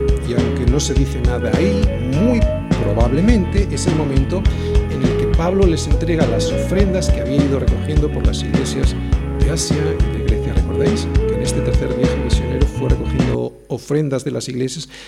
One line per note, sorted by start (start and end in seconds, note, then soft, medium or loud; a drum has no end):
0.00 0.26 C#2 medium
0.00 0.10 B3 medium
0.00 0.11 C#4 medium
0.00 0.11 G#4 medium
0.00 0.93 G#4 medium
0.08 0.38 E3 medium
0.08 0.39 B3 medium
0.08 0.40 C#4 medium
0.08 kick medium
0.08 closed hi-hat medium
0.13 0.40 G#4 medium
0.24 snare soft
0.38 0.62 E2 medium
0.38 0.67 C#3 medium
0.38 0.67 E3 medium
0.38 0.68 B3 medium
0.38 0.69 C#4 medium
0.38 0.69 G#4 medium
0.38 snare medium
0.38 closed hi-hat medium
0.67 0.91 C#2 medium
0.67 0.82 E3 medium
0.67 0.83 B3 medium
0.67 0.83 C#4 medium
0.67 0.82 G#4 medium
0.67 kick medium
0.67 closed hi-hat medium
0.84 1.13 B3 soft
0.84 1.13 C#4 soft
0.84 1.11 G#4 soft
0.96 1.20 C#2 medium
0.96 1.12 G#4 medium
0.96 kick medium
0.96 closed hi-hat medium
1.12 1.42 B3 soft
1.12 1.41 C#4 soft
1.12 1.40 G#4 soft
1.25 1.48 E2 medium
1.25 1.81 B4 loud
1.25 kick medium
1.25 closed hi-hat medium
1.41 1.56 B3 soft
1.41 1.56 C#4 soft
1.41 1.55 G#4 soft
1.53 1.78 E2 medium
1.53 1.84 C#3 medium
1.53 1.83 E3 medium
1.53 snare loud
1.53 closed hi-hat medium
1.57 1.85 B3 medium
1.57 1.85 C#4 medium
1.57 1.86 G#4 medium
1.82 2.07 F#1 medium
1.82 1.98 E3 medium
1.82 1.99 A3 medium
1.82 1.98 C#4 medium
1.82 1.98 C#5 medium
1.82 kick loud
1.82 closed hi-hat medium
1.87 1.97 A4 medium
1.99 2.12 E3 soft
1.99 2.13 A3 soft
1.99 2.13 C#4 soft
1.99 2.13 A4 soft
2.12 2.59 F#1 loud
2.12 2.42 F#2 medium
2.12 2.42 C#3 medium
2.12 2.41 E3 medium
2.12 2.42 A3 medium
2.12 2.43 C#4 medium
2.12 2.43 A4 medium
2.12 2.97 D#5 loud
2.12 closed hi-hat medium
2.41 2.71 E3 medium
2.41 2.71 A3 medium
2.41 2.72 C#4 medium
2.41 2.72 A4 medium
2.41 kick medium
2.41 closed hi-hat medium
2.71 2.94 G#1 medium
2.71 3.00 F#2 medium
2.71 3.00 C#3 medium
2.71 2.99 E3 medium
2.71 3.00 A3 medium
2.71 3.01 C#4 medium
2.71 3.01 A4 medium
2.71 snare loud
2.71 closed hi-hat medium
3.00 3.24 A1 medium
3.00 3.15 E3 medium
3.00 3.15 A3 medium
3.00 3.15 C#4 medium
3.00 3.14 A4 medium
3.00 kick medium
3.00 closed hi-hat medium
3.15 3.45 E3 soft
3.15 3.44 A3 soft
3.15 3.43 C#4 medium
3.15 3.42 A4 medium
3.28 3.53 E1 medium
3.28 kick medium
3.28 closed hi-hat medium
3.43 3.74 E3 soft
3.43 3.74 A3 soft
3.43 3.73 C#4 soft
3.43 3.71 A4 medium
3.57 4.05 F#1 medium
3.57 kick medium
3.57 closed hi-hat medium
3.72 3.87 E3 soft
3.72 3.87 A3 soft
3.72 3.88 C#4 medium
3.72 3.87 A4 soft
3.87 4.16 F#2 medium
3.87 4.17 C#3 medium
3.87 4.14 E3 medium
3.87 4.15 A3 medium
3.87 4.16 C#4 medium
3.87 4.17 A4 medium
3.87 snare medium
3.87 closed hi-hat medium
4.15 4.40 F#1 medium
4.15 4.31 E3 medium
4.15 4.31 A3 medium
4.15 4.30 C#4 medium
4.15 4.28 A4 medium
4.15 kick medium
4.15 closed hi-hat medium
4.29 4.42 E3 soft
4.29 4.45 A3 soft
4.29 4.45 C#4 soft
4.29 4.45 A4 soft
4.43 4.93 E1 loud
4.43 4.74 E3 medium
4.43 4.71 G#3 medium
4.43 4.73 B3 medium
4.43 4.74 D#4 medium
4.43 5.59 G#4 medium
4.43 4.75 G#4 medium
4.43 kick loud
4.43 closed hi-hat medium
4.73 5.01 G#3 medium
4.73 5.02 B3 medium
4.73 5.02 D#4 medium
4.73 5.03 G#4 medium
4.73 kick medium
4.73 closed hi-hat medium
4.90 snare soft
5.02 5.34 G#1 medium
5.02 5.32 E3 medium
5.02 5.31 G#3 medium
5.02 5.32 B3 medium
5.02 5.33 D#4 medium
5.02 5.33 G#4 medium
5.02 snare loud
5.02 closed hi-hat medium
5.32 5.57 E1 medium
5.32 5.47 G#3 medium
5.32 5.48 B3 medium
5.32 5.46 D#4 medium
5.32 5.45 G#4 medium
5.32 kick medium
5.32 closed hi-hat medium
5.46 5.78 B3 soft
5.46 5.77 D#4 soft
5.46 5.75 G#4 soft
5.62 5.86 E1 medium
5.62 5.95 G#4 medium
5.62 kick medium
5.62 closed hi-hat medium
5.76 6.07 B3 soft
5.76 6.07 D#4 soft
5.76 6.05 G#4 soft
5.91 6.15 G#1 medium
5.91 6.53 B4 medium
5.91 kick medium
5.91 closed hi-hat medium
6.06 6.21 B3 soft
6.06 6.22 D#4 soft
6.06 6.21 G#4 soft
6.21 6.44 G#1 medium
6.21 6.50 E3 medium
6.21 6.48 G#3 medium
6.21 6.49 B3 medium
6.21 6.50 D#4 medium
6.21 6.51 G#4 medium
6.21 snare medium
6.21 closed hi-hat medium
6.49 6.74 B1 medium
6.49 6.64 G#3 medium
6.49 6.64 B3 medium
6.49 6.63 D#4 medium
6.49 6.61 G#4 medium
6.49 6.82 C#5 loud
6.49 closed hi-hat medium
6.62 6.79 B3 soft
6.62 6.79 D#4 soft
6.62 6.78 G#4 soft
6.78 7.26 D2 loud
6.78 7.08 D3 medium
6.78 7.05 F#3 medium
6.78 7.06 A3 medium
6.78 7.07 C#4 medium
6.78 7.08 F#4 medium
6.78 7.67 D5 loud
6.78 kick loud
6.78 closed hi-hat medium
7.06 7.36 F#3 medium
7.06 7.37 A3 medium
7.06 7.38 C#4 medium
7.06 7.38 F#4 medium
7.06 kick medium
7.06 closed hi-hat medium
7.25 snare soft
7.36 7.61 E2 medium
7.36 7.66 D3 medium
7.36 7.65 F#3 medium
7.36 7.66 A3 medium
7.36 7.67 C#4 medium
7.36 7.67 F#4 medium
7.36 snare medium
7.36 closed hi-hat medium
7.66 7.91 F#2 medium
7.66 7.81 F#3 medium
7.66 7.81 A3 medium
7.66 7.81 C#4 medium
7.66 7.79 F#4 medium
7.66 kick medium
7.66 closed hi-hat medium
7.81 8.11 A3 soft
7.81 8.10 C#4 medium
7.81 8.08 F#4 medium
7.96 8.20 C#2 medium
7.96 kick medium
7.96 closed hi-hat medium
8.09 8.41 A3 soft
8.09 8.39 C#4 medium
8.09 8.37 F#4 medium
8.25 8.72 D2 medium
8.25 kick medium
8.25 closed hi-hat medium
8.39 8.53 A3 soft
8.39 8.54 C#4 soft
8.39 8.54 F#4 medium
8.53 8.82 D3 medium
8.53 8.81 F#3 medium
8.53 8.83 A3 medium
8.53 8.84 C#4 loud
8.53 8.84 F#4 medium
8.53 snare loud
8.53 closed hi-hat medium
8.82 9.07 B1 medium
8.82 8.97 F#3 medium
8.82 8.98 A3 medium
8.82 8.98 C#4 medium
8.82 8.96 F#4 medium
8.82 kick medium
8.82 closed hi-hat medium
8.97 9.13 A3 soft
8.97 9.12 C#4 soft
8.97 9.12 F#4 medium
9.12 9.59 C#2 loud
9.12 9.41 C#3 medium
9.12 9.39 E3 medium
9.12 9.40 B3 medium
9.12 9.42 C#4 medium
9.12 9.42 G#4 medium
9.12 10.27 G#4 medium
9.12 kick loud
9.12 closed hi-hat medium
9.40 9.70 E3 medium
9.40 9.71 B3 medium
9.40 9.71 C#4 medium
9.40 9.71 G#4 medium
9.40 kick medium
9.40 closed hi-hat medium
9.56 snare soft
9.70 9.94 E2 medium
9.70 10.00 C#3 medium
9.70 9.97 E3 medium
9.70 9.99 B3 medium
9.70 10.00 C#4 medium
9.70 10.01 G#4 medium
9.70 snare loud
9.70 closed hi-hat medium
9.99 10.23 C#2 medium
9.99 10.14 E3 medium
9.99 10.14 B3 medium
9.99 10.15 C#4 medium
9.99 10.12 G#4 medium
9.99 kick medium
9.99 closed hi-hat medium
10.14 10.44 B3 soft
10.14 10.43 C#4 soft
10.14 10.41 G#4 medium
10.28 10.52 C#2 medium
10.28 11.20 G#4 medium
10.28 kick medium
10.28 closed hi-hat medium
10.43 10.73 B3 soft
10.43 10.72 C#4 soft
10.43 10.70 G#4 medium
10.57 10.81 E2 medium
10.57 kick medium
10.57 closed hi-hat medium
10.71 10.87 B3 soft
10.71 10.87 C#4 soft
10.71 10.87 G#4 medium
10.86 11.18 E2 medium
10.86 11.16 C#3 medium
10.86 11.15 E3 medium
10.86 11.17 B3 medium
10.86 11.17 C#4 medium
10.86 11.17 G#4 medium
10.86 snare loud
10.86 closed hi-hat medium
11.15 11.40 B1 medium
11.15 11.31 F#3 medium
11.15 11.32 A3 medium
11.15 11.30 D#4 medium
11.15 kick loud
11.15 closed hi-hat medium
11.19 11.34 A4 medium
11.19 11.29 A4 medium
11.30 11.44 A3 soft
11.30 11.44 D#4 soft
11.30 11.45 A4 soft
11.30 13.21 B4 loud
11.44 11.92 B1 loud
11.44 11.74 B2 medium
11.44 11.71 F#3 medium
11.44 11.72 A3 medium
11.44 11.74 D#4 medium
11.44 11.75 A4 medium
11.44 closed hi-hat medium
11.72 12.01 F#3 soft
11.72 12.02 A3 medium
11.72 12.02 D#4 medium
11.72 12.03 A4 medium
11.72 kick medium
11.72 closed hi-hat medium
11.89 snare soft
12.02 12.27 C#2 medium
12.02 12.32 B2 medium
12.02 12.30 F#3 medium
12.02 12.31 A3 medium
12.02 12.32 D#4 loud
12.02 12.33 A4 loud
12.02 snare loud
12.02 closed hi-hat medium
12.31 12.56 D#2 medium
12.31 12.47 F#3 medium
12.31 12.47 A3 medium
12.31 12.46 D#4 medium
12.31 12.44 A4 medium
12.31 kick medium
12.31 closed hi-hat medium
12.45 12.77 A3 soft
12.45 12.75 D#4 soft
12.45 12.74 A4 medium
12.61 kick medium
12.61 closed hi-hat medium
12.75 12.88 B2 medium
12.75 13.07 A3 soft
12.75 13.05 D#4 medium
12.75 13.03 A4 medium
12.90 13.02 B1 medium
12.90 kick medium
12.90 closed hi-hat medium
13.04 13.17 C#2 medium
13.04 13.18 A3 soft
13.04 13.19 D#4 soft
13.04 13.19 A4 soft
13.18 13.35 B1 medium
13.18 13.35 B2 medium
13.18 13.35 F#3 medium
13.18 13.35 A3 medium
13.18 13.35 D#4 medium
13.18 13.35 A4 medium
13.18 snare loud
13.18 closed hi-hat medium